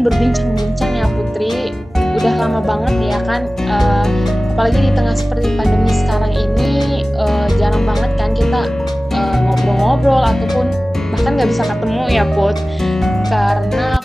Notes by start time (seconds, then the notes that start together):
0.11 F1 F3 B3 D#4 G#4 F5, kick, cross-stick, closed hi-hat
0.34 D#5, closed hi-hat
0.57 cross-stick, closed hi-hat
0.80 G#3 D4 F4 D5, kick, closed hi-hat
1.03 A#1 A#2, kick, closed hi-hat
1.26 closed hi-hat
1.49 G#3 D4 F4, cross-stick, closed hi-hat
1.72 kick, closed hi-hat
1.95 D#2 D#3 A#3 C#4 F#4 F#5, kick, closed hi-hat
2.18 A#3 C#4 F#4, cross-stick, closed hi-hat
2.41 D#5, closed hi-hat
2.64 C#5, kick, closed hi-hat
2.87 A#1 A#2 A#3 C#4 F#4, kick, closed hi-hat
3.10 C#5, cross-stick, closed hi-hat
3.34 closed hi-hat
3.56 F#3 B3 D#4, kick, closed hi-hat
3.79 G#1 G#2 B4, kick, cross-stick, closed hi-hat
4.03 F#3 B3 D#4, closed hi-hat
4.26 D#5, cross-stick, closed hi-hat
4.49 kick, closed hi-hat
4.71 G1 G2 F3 B3 C#4 C#5, kick, closed hi-hat
4.95 D5, closed hi-hat
5.18 cross-stick, closed hi-hat
5.41 A#3 D#4 G#4, kick, closed hi-hat
5.64 F#1 F#3 F#5, kick, closed hi-hat
5.87 A#3 D#4 G#4, cross-stick, closed hi-hat
6.11 D#5, closed hi-hat
6.34 C#5, kick, closed hi-hat
6.57 C#2 C#3 A#3 D#4 G#4, kick, closed hi-hat
6.80 C#5, cross-stick, closed hi-hat
7.03 closed hi-hat
7.26 E3 A#3 C#4, kick, closed hi-hat
7.48 F#1 F#2 A#4, kick, cross-stick, closed hi-hat
7.72 E3 A#3 C#4, closed hi-hat
7.95 C#5, cross-stick, closed hi-hat
8.18 kick, closed hi-hat
8.41 C#2 C#3 E3 A#3 C#4 A#4, kick, closed hi-hat
8.64 C#5, closed hi-hat
8.87 cross-stick, closed hi-hat
9.10 D#3 A#3 C#4, kick, closed hi-hat
9.33 B1 B2 F#5, kick, closed hi-hat
9.56 D#3 A#3 C#4, cross-stick, closed hi-hat
9.79 D#5, closed hi-hat
10.02 C#5, kick, closed hi-hat
10.25 F#2 D#3 A#3 C#4, kick, closed hi-hat
10.49 C#5, cross-stick, closed hi-hat
10.72 closed hi-hat
10.94 E3 G#3 C#4, kick, closed hi-hat
11.17 A#1 A#2 A#4, kick, cross-stick, closed hi-hat
11.41 E3 G#3 C#4, closed hi-hat
11.62 D#5, cross-stick, closed hi-hat
11.86 kick, closed hi-hat
12.07 D#2 D#3 A#3 C#4 G4 C#5, kick, closed hi-hat
12.32 D#5, closed hi-hat
12.56 cross-stick, closed hi-hat
12.79 F#3 B3 C#4, kick, closed hi-hat
13.02 G#1 G#2 F#5, kick, closed hi-hat
13.24 cross-stick, closed hi-hat
13.48 D#5, closed hi-hat
13.71 D#3 A3 C4 C5, kick, closed hi-hat
13.93 F2, closed hi-hat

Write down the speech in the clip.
berbincang-bincang ya Putri. Udah lama banget ya kan, uh, apalagi di tengah seperti pandemi sekarang ini, uh, jarang banget kan kita ngobrol-ngobrol uh, ataupun bahkan nggak bisa ketemu ya Put, karena